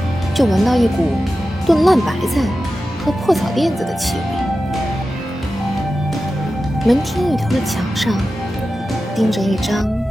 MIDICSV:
0, 0, Header, 1, 5, 480
1, 0, Start_track
1, 0, Tempo, 693642
1, 1842, Time_signature, 4, 2, 24, 8
1, 6792, End_track
2, 0, Start_track
2, 0, Title_t, "Lead electric guitar"
2, 0, Program_c, 0, 29
2, 0, Note_on_c, 0, 74, 81
2, 603, Note_off_c, 0, 74, 0
2, 2083, Note_on_c, 0, 74, 91
2, 2791, Note_off_c, 0, 74, 0
2, 2793, Note_on_c, 0, 77, 99
2, 3030, Note_off_c, 0, 77, 0
2, 3033, Note_on_c, 0, 76, 92
2, 3275, Note_off_c, 0, 76, 0
2, 3278, Note_on_c, 0, 74, 87
2, 3503, Note_off_c, 0, 74, 0
2, 3515, Note_on_c, 0, 72, 80
2, 3756, Note_off_c, 0, 72, 0
2, 3759, Note_on_c, 0, 71, 90
2, 4005, Note_on_c, 0, 74, 79
2, 4008, Note_off_c, 0, 71, 0
2, 4455, Note_off_c, 0, 74, 0
2, 5926, Note_on_c, 0, 74, 93
2, 6438, Note_off_c, 0, 74, 0
2, 6438, Note_on_c, 0, 72, 93
2, 6646, Note_off_c, 0, 72, 0
2, 6649, Note_on_c, 0, 77, 106
2, 6792, Note_off_c, 0, 77, 0
2, 6792, End_track
3, 0, Start_track
3, 0, Title_t, "Distorted electric guitar"
3, 0, Program_c, 1, 30
3, 0, Note_on_c, 1, 41, 89
3, 0, Note_on_c, 1, 48, 93
3, 0, Note_on_c, 1, 53, 92
3, 150, Note_off_c, 1, 41, 0
3, 151, Note_off_c, 1, 48, 0
3, 152, Note_off_c, 1, 53, 0
3, 156, Note_on_c, 1, 38, 83
3, 161, Note_on_c, 1, 45, 90
3, 162, Note_on_c, 1, 50, 91
3, 388, Note_off_c, 1, 38, 0
3, 391, Note_on_c, 1, 48, 80
3, 393, Note_off_c, 1, 45, 0
3, 393, Note_off_c, 1, 50, 0
3, 396, Note_on_c, 1, 55, 88
3, 398, Note_on_c, 1, 60, 100
3, 869, Note_off_c, 1, 48, 0
3, 871, Note_off_c, 1, 55, 0
3, 871, Note_on_c, 1, 38, 94
3, 873, Note_off_c, 1, 60, 0
3, 874, Note_on_c, 1, 45, 90
3, 879, Note_on_c, 1, 50, 91
3, 1349, Note_off_c, 1, 38, 0
3, 1351, Note_off_c, 1, 45, 0
3, 1352, Note_on_c, 1, 41, 87
3, 1353, Note_off_c, 1, 50, 0
3, 1357, Note_on_c, 1, 48, 89
3, 1360, Note_on_c, 1, 53, 91
3, 1830, Note_off_c, 1, 41, 0
3, 1830, Note_off_c, 1, 53, 0
3, 1832, Note_off_c, 1, 48, 0
3, 1835, Note_on_c, 1, 46, 93
3, 1839, Note_on_c, 1, 53, 89
3, 1842, Note_on_c, 1, 58, 99
3, 2064, Note_off_c, 1, 46, 0
3, 2066, Note_off_c, 1, 53, 0
3, 2068, Note_off_c, 1, 58, 0
3, 2078, Note_on_c, 1, 46, 59
3, 2083, Note_on_c, 1, 53, 73
3, 2296, Note_off_c, 1, 46, 0
3, 2299, Note_off_c, 1, 53, 0
3, 2322, Note_on_c, 1, 46, 67
3, 2324, Note_on_c, 1, 53, 79
3, 2539, Note_off_c, 1, 46, 0
3, 2539, Note_off_c, 1, 53, 0
3, 2560, Note_on_c, 1, 46, 69
3, 2562, Note_on_c, 1, 53, 67
3, 2778, Note_off_c, 1, 46, 0
3, 2778, Note_off_c, 1, 53, 0
3, 2795, Note_on_c, 1, 41, 90
3, 2799, Note_on_c, 1, 48, 85
3, 2801, Note_on_c, 1, 53, 98
3, 3024, Note_off_c, 1, 41, 0
3, 3027, Note_off_c, 1, 48, 0
3, 3028, Note_off_c, 1, 53, 0
3, 3038, Note_on_c, 1, 41, 72
3, 3042, Note_on_c, 1, 48, 76
3, 3256, Note_off_c, 1, 41, 0
3, 3258, Note_off_c, 1, 48, 0
3, 3275, Note_on_c, 1, 41, 87
3, 3279, Note_on_c, 1, 48, 90
3, 3284, Note_on_c, 1, 53, 99
3, 3504, Note_off_c, 1, 41, 0
3, 3506, Note_off_c, 1, 48, 0
3, 3509, Note_off_c, 1, 53, 0
3, 3516, Note_on_c, 1, 41, 93
3, 3520, Note_on_c, 1, 48, 91
3, 3524, Note_on_c, 1, 53, 98
3, 3745, Note_off_c, 1, 41, 0
3, 3747, Note_off_c, 1, 48, 0
3, 3749, Note_off_c, 1, 53, 0
3, 3754, Note_on_c, 1, 43, 86
3, 3757, Note_on_c, 1, 50, 94
3, 3759, Note_on_c, 1, 55, 96
3, 3983, Note_off_c, 1, 43, 0
3, 3985, Note_off_c, 1, 50, 0
3, 3986, Note_off_c, 1, 55, 0
3, 3995, Note_on_c, 1, 43, 61
3, 3997, Note_on_c, 1, 50, 73
3, 4214, Note_off_c, 1, 43, 0
3, 4215, Note_off_c, 1, 50, 0
3, 4235, Note_on_c, 1, 43, 64
3, 4240, Note_on_c, 1, 50, 76
3, 4454, Note_off_c, 1, 43, 0
3, 4457, Note_off_c, 1, 50, 0
3, 4474, Note_on_c, 1, 43, 67
3, 4478, Note_on_c, 1, 50, 69
3, 4693, Note_off_c, 1, 43, 0
3, 4696, Note_off_c, 1, 50, 0
3, 4712, Note_on_c, 1, 38, 82
3, 4715, Note_on_c, 1, 45, 98
3, 4719, Note_on_c, 1, 50, 103
3, 4942, Note_off_c, 1, 38, 0
3, 4943, Note_off_c, 1, 45, 0
3, 4945, Note_off_c, 1, 50, 0
3, 4954, Note_on_c, 1, 38, 68
3, 4956, Note_on_c, 1, 45, 75
3, 5173, Note_off_c, 1, 38, 0
3, 5174, Note_off_c, 1, 45, 0
3, 5192, Note_on_c, 1, 38, 81
3, 5195, Note_on_c, 1, 45, 85
3, 5199, Note_on_c, 1, 50, 106
3, 5421, Note_off_c, 1, 38, 0
3, 5423, Note_off_c, 1, 45, 0
3, 5425, Note_off_c, 1, 50, 0
3, 5430, Note_on_c, 1, 38, 84
3, 5433, Note_on_c, 1, 45, 101
3, 5433, Note_on_c, 1, 50, 96
3, 5660, Note_off_c, 1, 38, 0
3, 5661, Note_off_c, 1, 45, 0
3, 5661, Note_off_c, 1, 50, 0
3, 5669, Note_on_c, 1, 46, 92
3, 5673, Note_on_c, 1, 53, 100
3, 5673, Note_on_c, 1, 58, 99
3, 5899, Note_off_c, 1, 46, 0
3, 5901, Note_off_c, 1, 53, 0
3, 5901, Note_off_c, 1, 58, 0
3, 5910, Note_on_c, 1, 46, 64
3, 5914, Note_on_c, 1, 53, 70
3, 6129, Note_off_c, 1, 46, 0
3, 6132, Note_off_c, 1, 53, 0
3, 6147, Note_on_c, 1, 46, 71
3, 6150, Note_on_c, 1, 53, 74
3, 6368, Note_off_c, 1, 46, 0
3, 6369, Note_off_c, 1, 53, 0
3, 6388, Note_on_c, 1, 46, 65
3, 6389, Note_on_c, 1, 53, 73
3, 6608, Note_off_c, 1, 46, 0
3, 6608, Note_off_c, 1, 53, 0
3, 6630, Note_on_c, 1, 41, 89
3, 6633, Note_on_c, 1, 48, 95
3, 6636, Note_on_c, 1, 53, 105
3, 6792, Note_off_c, 1, 41, 0
3, 6792, Note_off_c, 1, 48, 0
3, 6792, Note_off_c, 1, 53, 0
3, 6792, End_track
4, 0, Start_track
4, 0, Title_t, "Fingered electric bass"
4, 0, Program_c, 2, 33
4, 0, Note_on_c, 2, 29, 83
4, 139, Note_off_c, 2, 29, 0
4, 157, Note_on_c, 2, 26, 82
4, 381, Note_off_c, 2, 26, 0
4, 408, Note_on_c, 2, 36, 97
4, 857, Note_off_c, 2, 36, 0
4, 878, Note_on_c, 2, 26, 95
4, 1332, Note_off_c, 2, 26, 0
4, 1360, Note_on_c, 2, 29, 80
4, 1814, Note_off_c, 2, 29, 0
4, 1837, Note_on_c, 2, 34, 92
4, 2070, Note_off_c, 2, 34, 0
4, 2078, Note_on_c, 2, 34, 80
4, 2311, Note_off_c, 2, 34, 0
4, 2325, Note_on_c, 2, 34, 94
4, 2796, Note_on_c, 2, 29, 93
4, 2806, Note_off_c, 2, 34, 0
4, 3029, Note_off_c, 2, 29, 0
4, 3037, Note_on_c, 2, 36, 74
4, 3270, Note_off_c, 2, 36, 0
4, 3284, Note_on_c, 2, 36, 88
4, 3513, Note_off_c, 2, 36, 0
4, 3521, Note_on_c, 2, 29, 83
4, 3752, Note_off_c, 2, 29, 0
4, 3757, Note_on_c, 2, 31, 89
4, 3990, Note_off_c, 2, 31, 0
4, 3997, Note_on_c, 2, 31, 84
4, 4229, Note_off_c, 2, 31, 0
4, 4233, Note_on_c, 2, 31, 94
4, 4467, Note_off_c, 2, 31, 0
4, 4476, Note_on_c, 2, 36, 91
4, 4709, Note_off_c, 2, 36, 0
4, 4717, Note_on_c, 2, 26, 89
4, 4948, Note_off_c, 2, 26, 0
4, 4954, Note_on_c, 2, 30, 78
4, 5187, Note_off_c, 2, 30, 0
4, 5193, Note_on_c, 2, 26, 85
4, 5426, Note_off_c, 2, 26, 0
4, 5438, Note_on_c, 2, 33, 94
4, 5667, Note_off_c, 2, 33, 0
4, 5671, Note_on_c, 2, 34, 88
4, 5904, Note_off_c, 2, 34, 0
4, 5911, Note_on_c, 2, 34, 88
4, 6142, Note_off_c, 2, 34, 0
4, 6146, Note_on_c, 2, 34, 97
4, 6611, Note_off_c, 2, 34, 0
4, 6630, Note_on_c, 2, 29, 92
4, 6792, Note_off_c, 2, 29, 0
4, 6792, End_track
5, 0, Start_track
5, 0, Title_t, "Drums"
5, 153, Note_on_c, 9, 42, 64
5, 154, Note_on_c, 9, 36, 94
5, 222, Note_off_c, 9, 42, 0
5, 223, Note_off_c, 9, 36, 0
5, 395, Note_on_c, 9, 42, 83
5, 401, Note_on_c, 9, 38, 109
5, 464, Note_off_c, 9, 42, 0
5, 470, Note_off_c, 9, 38, 0
5, 523, Note_on_c, 9, 38, 31
5, 592, Note_off_c, 9, 38, 0
5, 636, Note_on_c, 9, 42, 57
5, 705, Note_off_c, 9, 42, 0
5, 876, Note_on_c, 9, 36, 94
5, 878, Note_on_c, 9, 42, 79
5, 945, Note_off_c, 9, 36, 0
5, 947, Note_off_c, 9, 42, 0
5, 1116, Note_on_c, 9, 42, 63
5, 1185, Note_off_c, 9, 42, 0
5, 1356, Note_on_c, 9, 38, 52
5, 1426, Note_off_c, 9, 38, 0
5, 1592, Note_on_c, 9, 45, 78
5, 1661, Note_off_c, 9, 45, 0
5, 1710, Note_on_c, 9, 43, 73
5, 1779, Note_off_c, 9, 43, 0
5, 1828, Note_on_c, 9, 49, 98
5, 1834, Note_on_c, 9, 36, 98
5, 1898, Note_off_c, 9, 49, 0
5, 1903, Note_off_c, 9, 36, 0
5, 2076, Note_on_c, 9, 36, 81
5, 2145, Note_off_c, 9, 36, 0
5, 2316, Note_on_c, 9, 46, 51
5, 2322, Note_on_c, 9, 38, 106
5, 2385, Note_off_c, 9, 46, 0
5, 2391, Note_off_c, 9, 38, 0
5, 2797, Note_on_c, 9, 46, 51
5, 2798, Note_on_c, 9, 36, 105
5, 2866, Note_off_c, 9, 46, 0
5, 2867, Note_off_c, 9, 36, 0
5, 3037, Note_on_c, 9, 36, 79
5, 3106, Note_off_c, 9, 36, 0
5, 3274, Note_on_c, 9, 46, 54
5, 3279, Note_on_c, 9, 38, 111
5, 3343, Note_off_c, 9, 46, 0
5, 3348, Note_off_c, 9, 38, 0
5, 3754, Note_on_c, 9, 46, 57
5, 3756, Note_on_c, 9, 36, 104
5, 3823, Note_off_c, 9, 46, 0
5, 3825, Note_off_c, 9, 36, 0
5, 3996, Note_on_c, 9, 36, 81
5, 4065, Note_off_c, 9, 36, 0
5, 4235, Note_on_c, 9, 46, 57
5, 4240, Note_on_c, 9, 38, 109
5, 4304, Note_off_c, 9, 46, 0
5, 4309, Note_off_c, 9, 38, 0
5, 4596, Note_on_c, 9, 36, 76
5, 4665, Note_off_c, 9, 36, 0
5, 4709, Note_on_c, 9, 46, 54
5, 4715, Note_on_c, 9, 36, 97
5, 4778, Note_off_c, 9, 46, 0
5, 4784, Note_off_c, 9, 36, 0
5, 4953, Note_on_c, 9, 36, 83
5, 5022, Note_off_c, 9, 36, 0
5, 5188, Note_on_c, 9, 46, 58
5, 5193, Note_on_c, 9, 38, 116
5, 5257, Note_off_c, 9, 46, 0
5, 5263, Note_off_c, 9, 38, 0
5, 5669, Note_on_c, 9, 46, 54
5, 5671, Note_on_c, 9, 36, 103
5, 5738, Note_off_c, 9, 46, 0
5, 5740, Note_off_c, 9, 36, 0
5, 5911, Note_on_c, 9, 36, 81
5, 5980, Note_off_c, 9, 36, 0
5, 6150, Note_on_c, 9, 46, 52
5, 6156, Note_on_c, 9, 38, 108
5, 6156, Note_on_c, 9, 39, 91
5, 6220, Note_off_c, 9, 46, 0
5, 6225, Note_off_c, 9, 38, 0
5, 6225, Note_off_c, 9, 39, 0
5, 6398, Note_on_c, 9, 39, 65
5, 6467, Note_off_c, 9, 39, 0
5, 6631, Note_on_c, 9, 36, 106
5, 6631, Note_on_c, 9, 46, 50
5, 6700, Note_off_c, 9, 36, 0
5, 6700, Note_off_c, 9, 46, 0
5, 6792, End_track
0, 0, End_of_file